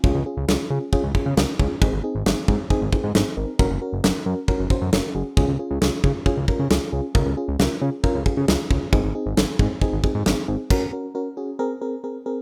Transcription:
<<
  \new Staff \with { instrumentName = "FM electric piano" } { \time 4/4 \key des \major \tempo 4 = 135 <des' f' aes'>8 <des' f' aes'>8 <des' f' aes'>8 <des' f' aes'>8 <des' f' aes'>8 <des' f' aes'>8 <des' f' bes'>8 <des' f' aes'>8 | <c' ees' aes'>8 <c' ees' aes'>8 <c' ees' aes'>8 <c' ees' aes'>8 <c' ees' aes'>8 <c' ees' aes'>8 <c' ees' aes'>8 <c' ees' bes'>8 | <des' ges' bes'>8 <des' ges' bes'>8 <des' ges' bes'>8 <des' ges' bes'>8 <des' ges' bes'>8 <des' ges' c''>8 <des' ges' bes'>8 <des' ges' aes'>8 | <des' f' aes'>8 <des' f' aes'>8 <des' f' aes'>8 <des' f' aes'>8 <des' f' aes'>8 <des' f' bes'>8 <des' f' aes'>8 <des' f' aes'>8 |
<des' f' bes'>8 <des' f' aes'>8 <des' f' bes'>8 <des' f' aes'>8 <des' f' bes'>8 <des' f' aes'>8 <des' f' aes'>8 <des' f' aes'>8 | <c' ees' aes'>8 <c' ees' aes'>8 <c' ees' aes'>8 <c' ees' aes'>8 <c' ees' aes'>8 <c' ees' aes'>8 <c' ees' aes'>8 <c' ees' aes'>8 | <des' ges' bes'>8 <des' ges' bes'>8 <des' ges' bes'>8 <des' ges' aes'>8 <c' aes' bes'>8 <c' aes' bes'>8 <c' aes' bes'>8 <c' aes' bes'>8 | }
  \new Staff \with { instrumentName = "Analog synth bass" } { \clef bass \time 4/4 \key des \major des,16 des,16 r16 des,16 des,16 r16 des16 r8 des,16 r16 des16 des,16 r16 des,16 r16 | aes,,16 aes,,16 r16 aes,,16 aes,,16 r16 aes,16 r8 aes,,16 r16 aes,16 aes,,16 r16 aes,,16 r16 | ges,,16 ges,,16 r16 ges,,16 ges,,16 r16 ges,16 r8 ges,,16 r16 ges,16 ges,,16 r16 ges,,16 r16 | des,16 des,16 r16 des,16 des,16 r16 des16 r8 des,16 r16 des16 des,16 r16 des,16 r16 |
des,16 des,16 r16 des,16 des,16 r16 des16 r8 des,16 r16 des16 des,16 r16 des,16 r16 | aes,,16 aes,,16 r16 aes,,16 aes,,16 r16 aes,16 r8 aes,,16 r16 aes,16 aes,,16 r16 aes,,16 r16 | r1 | }
  \new DrumStaff \with { instrumentName = "Drums" } \drummode { \time 4/4 bd4 sn4 bd8 bd8 sn8 bd8 | bd4 sn8 bd8 bd8 bd8 sn4 | bd4 sn4 bd8 bd8 sn4 | bd4 sn8 bd8 bd8 bd8 sn4 |
bd4 sn4 bd8 bd8 sn8 bd8 | bd4 sn8 bd8 bd8 bd8 sn4 | <cymc bd>4 r4 r4 r4 | }
>>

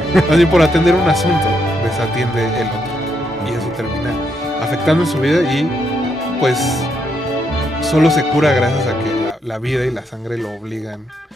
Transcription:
<<
  \new Staff \with { instrumentName = "Violin section" } { \time 4/4 \key d \major \tempo 4 = 130 d''8 e''8 fis''4 g''4. e''8 | g''4 fis''2 r4 | d''8 e''8 fis''4 g''8 b''8 a''8 g''8 | g''8. fis''16 e''8 fis''8 g''8 d''8 e''4 |
d''8 e''8 fis''4 g''8 e''16 d''16 cis''16 d''8 e''16 | }
  \new Staff \with { instrumentName = "Violin section" } { \time 4/4 \key d \major << { d''4 d''4 d''2 | d''4 d''4 cis''4. r8 | d''1 | a'1~ |
a'2 b'4 a'4 | } \\ { a'4 a'4 b'2 | a'4 a'4 a'4. r8 | a16 d'16 fis'16 a'16 fis'16 d'16 a16 d'16 g16 b16 d'16 g'16 d'16 b16 g16 b16 | g16 a16 cis'16 e'16 cis'16 a16 g16 a16 cis'16 e'16 cis'16 a16 g16 a16 cis'16 e'16 |
a16 d'16 a16 d'16 a16 d'16 a16 d'16 g16 b16 d'16 b16 a16 cis'16 e'16 g'16 | } >> }
  \new Staff \with { instrumentName = "Viola section" } { \time 4/4 \key d \major << { d'4 d'4 d'2 | d'4 d'4 e'4. r8 | d'1 | cis'1 |
d'2 b4 e'4 | } \\ { fis4 fis4 d2 | a4 a4 a4. r8 | a2 b2~ | b2 a2~ |
a2 g4 e4 | } >> }
  \new Staff \with { instrumentName = "Cello section" } { \clef bass \time 4/4 \key d \major d,2 g,2 | a,4 a,8 b,8 cis4 d8 e8 | d,4 r4 g,4 r4 | a,4 r4 e,4 r4 |
d,4 r4 g,4 a,4 | }
  \new Staff \with { instrumentName = "Double bass section" } { \clef bass \time 4/4 \key d \major d,2 g,,2 | a,,2.~ a,,8 r8 | d,4 r4 g,,4 r4 | a,,4 r4 e,,4 r4 |
d,4 r4 g,,4 a,,4 | }
>>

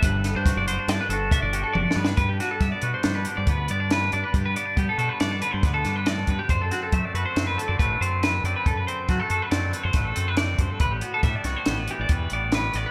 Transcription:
<<
  \new Staff \with { instrumentName = "Clean electric guitar" } { \time 5/4 \key g \major \tempo 4 = 139 b'8 a'16 c''8 d''16 c''8 d''16 b'16 a'8 e''16 d''16 g'16 a'16 d''8 b'8 | b'16 g'16 fis'16 a'16 e''16 d''16 b'16 c''8 b'16 g'16 d''16 b'8 d''8 b'8 d''16 b'16 | g'16 b'16 d''8 g'16 a'16 a'16 b'16 d''8 b'16 c''16 b'16 a'8 b'16 d''8 b'16 g'16 | c''16 a'16 fis'16 a'16 e''16 d''16 b'16 c''8 b'16 a'16 d''16 b'8 c''8 b'8 d''16 b'16 |
a'16 b'16 c''8 fis'16 a'16 a'16 b'16 d''8 b'16 c''16 b'16 a'8 b'16 d''8 c''16 a'16 | b'16 g'16 fis'16 a'16 e''16 d''16 b'16 c''8 b'16 g'16 d''16 b'8 d''8 b'8 d''16 b'16 | }
  \new Staff \with { instrumentName = "Clean electric guitar" } { \time 5/4 \key g \major << { r8 b16 d'16 fis'8 b16 d'8. fis'8 d'8 fis'4 b16 d'16 | r8 d'8 b8 fis'8 d'4 b8 b16 d'8. d'8 | r8 b16 d'16 b8 fis'8 b16 d'8. b8 d'4. | r8 c'8 a8 fis'8 c'4 a8 c'4 c'8 |
r8 c'8 a8 fis'8 c'4 a8 c'4. | r8 b8 g8 fis'8 b4 g8 b4 b8 | } \\ { g,2 g,2 g,4 | g,2~ g,8 d4. g,4 | g,2~ g,8 d4. a,8 g,8 | fis,2~ fis,8 d4. fis,4 |
fis,2~ fis,8 d4. fis,8 g,8 | a,2~ a,8 e4. a,4 | } >> }
  \new Staff \with { instrumentName = "Fingered electric bass" } { \clef bass \time 5/4 \key g \major g,,8. g,8 fis,,8 r16 g,16 r16 g,,8 r16 g,,8 r16 fis,,16 r16 g,8 | g,8 r8 g16 r16 b,16 r16 g,8 r16 g,16 d,8 g,4 g,16 r16 | g,8 r8 g16 r16 b,16 r16 g,8 r16 g,16 d,8 g,4 g,16 r16 | fis,8 r8 fis16 r16 fis,16 r16 fis,8 r16 fis,16 a,,8 fis,4 fis,16 r16 |
fis,8 r8 fis16 r16 fis,16 r16 fis,8 r16 fis,16 a,,8 fis,4 fis,16 r16 | a,,8 r8 a,16 r16 c,16 r16 a,,8 r16 a,,16 e,8 a,,4 a,,16 r16 | }
  \new DrumStaff \with { instrumentName = "Drums" } \drummode { \time 5/4 <hh bd>8 <hh sn>8 <hh bd sn>8 hh8 <hh sn>8 hh8 <hh bd>8 hh8 \tuplet 3/2 { tommh8 sn8 sn8 } | <hh bd>8 <hh sn>8 <hh bd sn>8 hh8 <hh sn>8 hh8 <hh bd>8 hh8 <hh sn>8 hh8 | <hh bd>8 hh8 <hh bd>8 hh8 <hh sn>8 hh8 <hh bd sn>8 <hh sn>8 <hh sn>8 <hh bd>8 | <hh bd>8 <hh sn>8 <hh bd>8 hh8 <hh sn>8 hh8 <hh bd>8 hh8 <hh sn>8 hh8 |
<hh bd>8 hh8 <hh bd sn>8 hh8 <hh sn>8 hh8 <hh bd sn>8 hh8 <hh sn>8 <hh bd>8 | <hh bd>8 hh8 <hh bd sn>8 <hh sn>8 <hh sn>8 hh8 <hh bd>8 hh8 <hh sn>8 <hh sn>8 | }
>>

